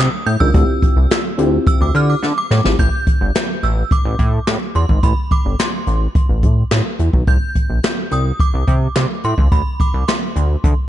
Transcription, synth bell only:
0.00 D#6
0.26 G6
0.40 E6
1.67 E6
1.82 D6
1.96 F6
2.10 D6
2.38 D6
2.79 G6
3.63 E6
3.92 D6
4.76 C6
5.03 B5
5.32 D6
5.60 C6
7.28 G6
8.12 D#6
8.40 D6
9.25 C6
9.52 B5
9.81 D6
10.08 C6

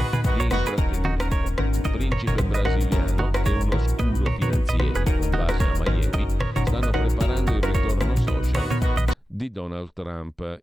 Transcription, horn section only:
Already playing: D#3 B3 F#4
0.24 D#3 B3 F#4
0.51 D#3 B3 F#4
8.55 D#3 B3 F#4
8.81 D#3 B3 F#4
9.08 D#3 B3 F#4

